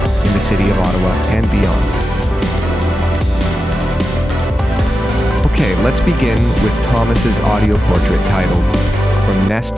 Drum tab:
CC |x---------------|x---------------|x---------------|x---------------|
HH |x-x-x-o-x-x-x-x-|x-x-x-o-x-x-x-x-|x-x-x-o-x-x-x-x-|x-x-x-o-x-x-x-x-|
SD |--o-----o-------|--------o-------|--o-----o-------|--------o-------|
BD |o------------oo-|o-----o---------|o------------oo-|o-----o---------|

CC |x---------------|x---------------|
HH |x-x-x-o-x-x-x-x-|x-x-x-o-x-x-x-x-|
SD |--o-----o-------|--------o-------|
BD |o------------oo-|o-----o---------|